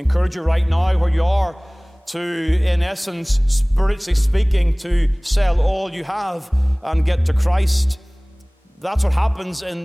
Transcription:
X:1
M:4/4
L:1/16
Q:"Swing 16ths" 1/4=74
K:Fm
V:1 name="Sub bass" clef=bass
C,, z C,, E,, C,,3 z4 z C,,2 z2 | F,,,2 F,,, z A,,, B,,, A,,, z F,,, z F,,, A,,, z4 | C,, z C,, E,, C,,3 z4 z C,,2 z2 |]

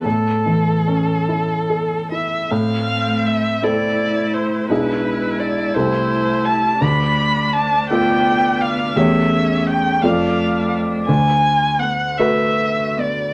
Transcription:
X:1
M:6/8
L:1/8
Q:3/8=55
K:A
V:1 name="Violin"
A4- A e | [K:Am] f2 e d2 c | B2 d c2 a | b2 a g2 f |
e2 g f2 z | [K:Bdor] g2 f e2 d |]
V:2 name="Grand piano"
A,, E, C E A E | [K:Am] A,,3 [CEA]3 | [B,,,DE^G]3 [C,,CEA]3 | D,,3 [A,FA]3 |
[E,,A,G^c]3 [F,,A,Fd]3 | [K:Bdor] D,,3 [A,FB]3 |]
V:3 name="Viola"
z6 | [K:Am] C3 E3 | E6 | D6 |
^C3 D3 | [K:Bdor] z2 B, z2 B, |]
V:4 name="Cello"
z6 | [K:Am] A,3 A,3 | ^G,3 A,3 | A,3 B,3 |
A,3 A,3 | [K:Bdor] z2 A, z2 A, |]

